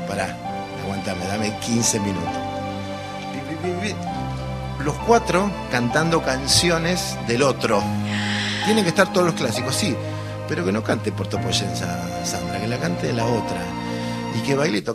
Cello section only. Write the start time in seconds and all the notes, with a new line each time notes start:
Already playing: F3
0.46 G3
1.84 A3
2.29 G3
3.65 F3
4.10 G3
5.02 A3
5.91 G3
7.73 G#3
8.64 G#3
9.57 D#3
11.37 F3
13.20 A#3